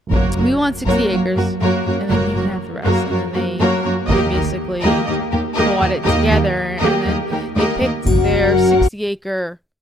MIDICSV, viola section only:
0, 0, Header, 1, 2, 480
1, 0, Start_track
1, 0, Key_signature, 6, "major"
1, 0, Tempo, 496689
1, 113, Time_signature, 4, 2, 24, 8
1, 8589, End_track
2, 0, Start_track
2, 0, Title_t, "Viola section"
2, 0, Program_c, 0, 48
2, 130, Note_on_c, 0, 66, 35
2, 131, Note_on_c, 0, 58, 37
2, 346, Note_off_c, 0, 58, 0
2, 346, Note_off_c, 0, 66, 0
2, 366, Note_on_c, 0, 66, 22
2, 369, Note_on_c, 0, 58, 25
2, 444, Note_off_c, 0, 66, 0
2, 447, Note_off_c, 0, 58, 0
2, 847, Note_on_c, 0, 58, 36
2, 847, Note_on_c, 0, 66, 37
2, 1065, Note_off_c, 0, 58, 0
2, 1065, Note_off_c, 0, 66, 0
2, 1082, Note_on_c, 0, 58, 27
2, 1084, Note_on_c, 0, 66, 27
2, 1159, Note_off_c, 0, 58, 0
2, 1162, Note_off_c, 0, 66, 0
2, 1314, Note_on_c, 0, 58, 28
2, 1316, Note_on_c, 0, 66, 27
2, 1392, Note_off_c, 0, 58, 0
2, 1393, Note_off_c, 0, 66, 0
2, 1571, Note_on_c, 0, 58, 35
2, 1573, Note_on_c, 0, 66, 38
2, 1787, Note_off_c, 0, 58, 0
2, 1788, Note_off_c, 0, 66, 0
2, 1801, Note_on_c, 0, 58, 32
2, 1803, Note_on_c, 0, 66, 30
2, 1878, Note_off_c, 0, 58, 0
2, 1880, Note_off_c, 0, 66, 0
2, 2027, Note_on_c, 0, 58, 40
2, 2027, Note_on_c, 0, 66, 37
2, 2254, Note_off_c, 0, 58, 0
2, 2254, Note_off_c, 0, 66, 0
2, 2268, Note_on_c, 0, 58, 31
2, 2268, Note_on_c, 0, 66, 27
2, 2345, Note_off_c, 0, 58, 0
2, 2345, Note_off_c, 0, 66, 0
2, 2751, Note_on_c, 0, 58, 53
2, 2751, Note_on_c, 0, 66, 52
2, 2977, Note_off_c, 0, 58, 0
2, 2977, Note_off_c, 0, 66, 0
2, 2993, Note_on_c, 0, 58, 30
2, 2997, Note_on_c, 0, 66, 35
2, 3071, Note_off_c, 0, 58, 0
2, 3074, Note_off_c, 0, 66, 0
2, 3236, Note_on_c, 0, 66, 33
2, 3238, Note_on_c, 0, 58, 35
2, 3313, Note_off_c, 0, 66, 0
2, 3315, Note_off_c, 0, 58, 0
2, 3483, Note_on_c, 0, 66, 47
2, 3485, Note_on_c, 0, 58, 47
2, 3703, Note_off_c, 0, 66, 0
2, 3704, Note_off_c, 0, 58, 0
2, 3721, Note_on_c, 0, 58, 44
2, 3726, Note_on_c, 0, 66, 39
2, 3798, Note_off_c, 0, 58, 0
2, 3803, Note_off_c, 0, 66, 0
2, 3957, Note_on_c, 0, 58, 46
2, 3961, Note_on_c, 0, 67, 54
2, 4180, Note_off_c, 0, 58, 0
2, 4183, Note_off_c, 0, 67, 0
2, 4212, Note_on_c, 0, 58, 36
2, 4215, Note_on_c, 0, 67, 35
2, 4289, Note_off_c, 0, 58, 0
2, 4292, Note_off_c, 0, 67, 0
2, 4678, Note_on_c, 0, 58, 57
2, 4681, Note_on_c, 0, 67, 53
2, 4901, Note_off_c, 0, 58, 0
2, 4902, Note_off_c, 0, 67, 0
2, 4924, Note_on_c, 0, 67, 38
2, 4926, Note_on_c, 0, 58, 41
2, 5001, Note_off_c, 0, 67, 0
2, 5004, Note_off_c, 0, 58, 0
2, 5141, Note_on_c, 0, 58, 35
2, 5146, Note_on_c, 0, 67, 36
2, 5218, Note_off_c, 0, 58, 0
2, 5223, Note_off_c, 0, 67, 0
2, 5384, Note_on_c, 0, 58, 56
2, 5384, Note_on_c, 0, 67, 51
2, 5594, Note_off_c, 0, 67, 0
2, 5597, Note_off_c, 0, 58, 0
2, 5606, Note_on_c, 0, 67, 45
2, 5608, Note_on_c, 0, 58, 40
2, 5683, Note_off_c, 0, 67, 0
2, 5686, Note_off_c, 0, 58, 0
2, 5846, Note_on_c, 0, 67, 48
2, 5852, Note_on_c, 0, 58, 46
2, 6083, Note_off_c, 0, 67, 0
2, 6087, Note_off_c, 0, 58, 0
2, 6107, Note_on_c, 0, 67, 38
2, 6108, Note_on_c, 0, 58, 34
2, 6184, Note_off_c, 0, 67, 0
2, 6185, Note_off_c, 0, 58, 0
2, 6596, Note_on_c, 0, 58, 49
2, 6597, Note_on_c, 0, 67, 57
2, 6819, Note_off_c, 0, 58, 0
2, 6820, Note_off_c, 0, 67, 0
2, 6833, Note_on_c, 0, 67, 32
2, 6837, Note_on_c, 0, 58, 32
2, 6910, Note_off_c, 0, 67, 0
2, 6914, Note_off_c, 0, 58, 0
2, 7060, Note_on_c, 0, 58, 34
2, 7065, Note_on_c, 0, 67, 29
2, 7137, Note_off_c, 0, 58, 0
2, 7142, Note_off_c, 0, 67, 0
2, 7309, Note_on_c, 0, 67, 38
2, 7315, Note_on_c, 0, 58, 39
2, 7531, Note_off_c, 0, 67, 0
2, 7533, Note_off_c, 0, 58, 0
2, 7542, Note_on_c, 0, 67, 28
2, 7545, Note_on_c, 0, 58, 29
2, 7620, Note_off_c, 0, 67, 0
2, 7622, Note_off_c, 0, 58, 0
2, 7784, Note_on_c, 0, 70, 36
2, 8589, Note_off_c, 0, 70, 0
2, 8589, End_track
0, 0, End_of_file